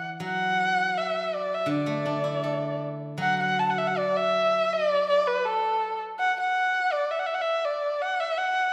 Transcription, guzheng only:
Already playing: E3
0.20 F#3
1.66 D3
1.86 A3
2.05 D4
2.24 E4
2.44 A4
3.18 F#3

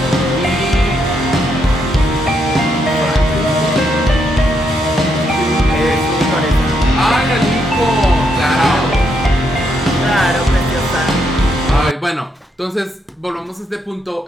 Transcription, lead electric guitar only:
Already playing: C5
0.45 F5
2.28 G5
2.59 F5
2.87 D#5
3.78 C5
4.09 D5
4.38 D#5
5.30 G5
7.12 F5
7.72 A5
8.93 G5
9.25 F5
9.55 F5

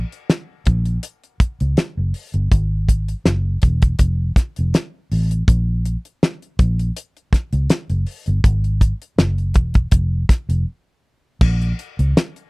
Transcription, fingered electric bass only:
0.66 A#1
1.40 muted fingered electric bass stroke
1.61 C#2
1.97 F#1
2.34 G1
2.52 G#1
3.26 F#1
3.63 E1
3.99 F1
4.59 F1
5.12 A1
5.48 A#1
6.59 A#1
7.33 muted fingered electric bass stroke
7.53 C#2
7.90 F#1
8.28 G1
8.44 G#1
9.18 F#1
9.55 E1
9.92 F1
10.30 muted fingered electric bass stroke
10.49 F1
11.41 A#1
11.99 C#2

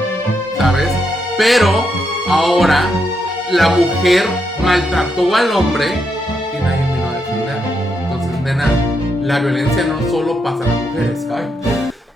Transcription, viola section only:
Already playing: D5
0.26 C5
0.60 C#4
0.93 A#4
1.95 G#4
2.28 F#4
3.26 A#4
3.94 C#5
4.25 A#4
4.58 F#4
4.91 F#4
5.26 A4
5.59 A#3
5.92 A4
6.60 A4
8.65 A#4
8.99 A#4
9.65 A#4
9.98 A#4
10.65 A#4
10.98 A#4
11.64 A#4

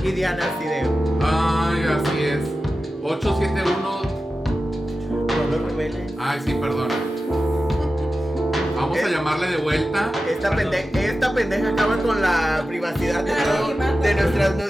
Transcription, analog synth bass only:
0.00 G1
0.81 D2
2.65 C2
3.23 D2
4.29 F#1
4.46 G1
5.92 A1
6.47 G1
7.30 D2
9.15 C2
9.71 D2
10.38 C2
10.52 F#1
10.94 G1
12.40 A1
12.95 G1
13.78 D2

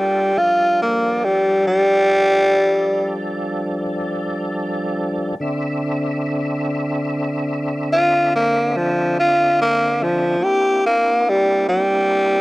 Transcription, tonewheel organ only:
Already playing: G3 D4 F4 A4
0.37 F3 G3 D4 A4
5.40 D3 C4 D4 E5
10.39 A#3 C4 D4 E4

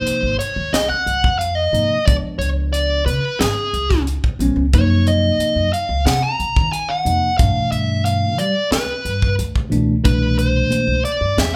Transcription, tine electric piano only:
Already playing: C3 F3 A#3 D#4
1.72 C3 F3 A#3 D#4
2.06 F3 G#3 B3 D4
4.40 F3 G#3 B3 C#4
4.73 C3 F3 A#3 D#4
7.05 C3 F3 A#3 D#4
7.38 B2 E3 A3 D4
9.70 B2 E3 A3 D4
10.03 B2 E3 A3 D4

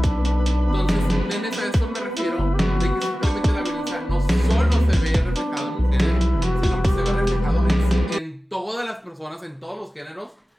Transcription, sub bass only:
Already playing: B1
0.67 F#1
2.38 F#1
4.08 F#1
4.29 B1
4.51 D2
4.93 A1
5.14 E1
5.78 B1
6.34 E1
7.48 B1

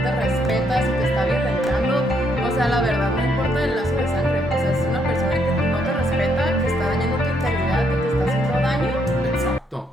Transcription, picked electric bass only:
Already playing: C2
0.23 C2
0.49 A#1
0.76 C2
1.03 C2
1.30 C2
1.70 C2
1.83 C2
2.10 C2
2.37 C2
2.64 A#1
2.90 C2
3.17 C2
3.44 F1
3.84 F1
3.97 F1
4.24 F1
4.51 F1
4.78 E1
5.04 F1
5.32 F1
5.58 F1
5.98 F1
6.12 F1
6.38 F1
6.65 F1
6.92 E1
7.19 F1
7.46 F1
7.73 C2
8.13 C2
8.26 C2
8.53 C2
8.79 C2
9.07 A#1
9.34 C2

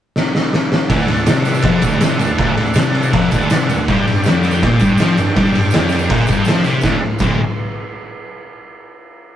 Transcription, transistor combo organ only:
0.88 A4 D5 F#5
3.88 G4 D5 G5
5.91 D5
6.11 F#5
6.30 G5
6.46 A5
6.66 B5
6.85 A4 D5 F#5

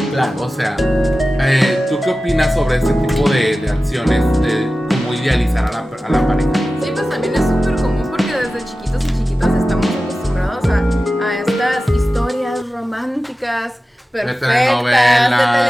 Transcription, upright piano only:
Already playing: D#3 G#3 C4 C#4 G#4
0.78 E3 G#3 A#3 D#4
0.82 F#4
2.81 D#3 E3 G#3 A#3
2.86 G#4
4.05 D#3 A#3 B3 C#4
4.09 F#4
6.09 D#3 A#3 B3 C#4
6.14 F#4
6.81 A#4 C#5
6.96 G#4 B4
7.23 F#4 A#4
7.34 F3 A3 C4 D#4
7.39 F#4
9.42 F3 A3 C4 D#4
9.47 F#4
10.63 F3 A#3 C4 C#4
10.67 G#4

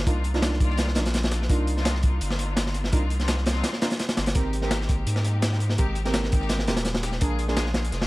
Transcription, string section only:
0.06 A#3 C4 D4 D#4 F4
0.34 A#3 C4 D4 D#4 F4
0.60 D#3 A#3 C4 F4 D5
0.95 A#3 C4 D4 D#4 F4
1.31 A#3 C4 D4 D#4 F4
1.49 A#3 C4 D4 D#4 F4
1.76 A#3 C4 D4 D#4 F4
2.02 A#3 C4 D4 D#4 F4
2.92 A#3 C4 D4 D#4 F4
3.19 A#3 C4 D4 D#4 F4
3.45 A#3 C4 D4 D#4 F4
3.81 A#3 C4 D4 D#4 F4
4.17 A#3 C4 D4 D#4 F4
4.35 G#3 A#3 C4 D#4 G4
4.63 G#3 A#3 C4 D#4 G4
4.89 G#3 A#3 C4 D#4 G4
5.78 G#3 A#3 C4 D#4 G4
6.05 G#3 A#3 C4 D#4 G4
6.31 G#3 A#3 C4 D#4 G4
6.67 G#3 A#3 C4 D#4 G4
7.03 G#3 A#3 C4 D#4 G4
7.21 G#3 A#3 D4 F4 G#4
7.48 G#3 A#3 D4 F4 G#4
7.74 G#3 A#3 D4 F4 G#4

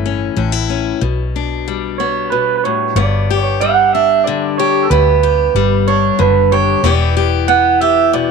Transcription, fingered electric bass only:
Already playing: G1
0.37 A1
1.02 B1
2.95 G1
4.90 D2
5.55 G1
6.19 F#1
6.83 E1

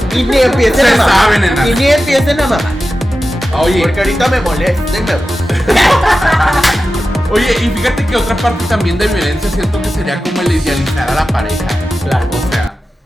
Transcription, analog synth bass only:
0.01 A#1
0.22 F1
0.32 F1
0.43 F1
0.63 F1
0.74 F1
0.84 F1
1.05 F1
1.15 F1
1.25 F1
1.46 F1
1.56 F1
1.67 F1
1.87 F2
1.98 F2
2.08 F2
2.29 A#1
2.39 A#1
2.49 A#1
2.70 F1
2.81 F1
2.91 F1
3.12 A#1
3.22 A#1
3.32 A#1
3.53 F1
3.63 F1
3.74 F1
3.94 F1
4.05 F1
4.15 F1
4.36 F1
4.46 F1
4.56 F1
4.77 F1
4.87 F1
4.98 F1
5.18 F2
5.29 F2
5.39 F2
5.60 A#1
5.70 A#1
5.80 A#1
6.01 F1
6.12 F1
6.22 F1
6.43 A#1
6.53 A#1
6.63 A#1
6.84 F1
6.94 F1
7.05 F1
7.25 F1
7.36 F1
7.46 F1
7.67 F1
7.77 F1
7.87 F1
8.08 F1
8.18 F1
8.29 F1
8.49 F2
8.60 F2
8.70 F2
8.91 A#1
9.01 A#1
9.12 A#1
9.32 F1
9.43 F1
9.53 F1
9.74 A#1
9.84 A#1
9.94 A#1
10.56 F1
10.67 F1
10.77 F1
10.98 F1
11.08 F1
11.18 F1
11.39 F1
11.49 F1
11.60 F1
11.80 F2
11.91 F2
12.01 F2
12.22 A#1
12.32 A#1
12.43 A#1
12.63 F1

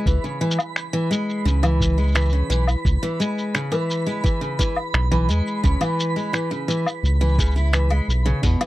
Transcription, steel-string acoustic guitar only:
0.07 E3
0.24 C#3
0.41 E3
0.93 E3
1.11 G#3
1.45 C#3
1.63 E3
1.98 G#3
2.15 E3
2.33 C#3
2.50 E3
3.03 E3
3.20 G#3
3.54 C#3
3.72 E3
4.06 G#3
4.24 E3
4.41 C#3
4.59 E3
5.12 E3
5.29 G#3
5.64 C#3
5.81 E3
6.16 G#3
6.33 E3
6.51 C#3
6.68 E3
7.21 E3
7.39 C#3
7.56 E4
7.73 E3
7.90 G#3
8.26 C#3
8.43 B2
8.61 E3

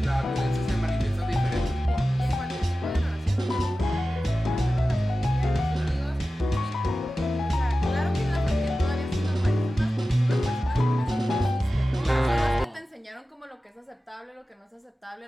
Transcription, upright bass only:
0.03 C2
0.23 muted upright bass stroke
0.35 B1
0.68 A1
1.00 G1
1.32 B1
1.44 G1
1.54 F1
1.65 D2
1.97 C2
2.29 E2
2.62 F2
2.94 D#2
3.26 G2
3.58 F#2
3.92 E2
4.24 A1
4.57 B1
4.90 G#1
5.23 C2
5.55 D#2
5.87 C#2
6.20 E2
6.52 G#2
6.84 F#2
7.05 muted upright bass stroke
7.17 E2
7.50 C#2
7.82 F2
8.14 C2
8.46 D2
8.79 E2
9.12 F#2
9.44 G#2
9.77 A2
10.10 B2
10.42 G#2
10.62 muted upright bass stroke
10.75 B2
11.07 A2
11.40 G2
11.72 C2
12.05 B1
12.38 G1

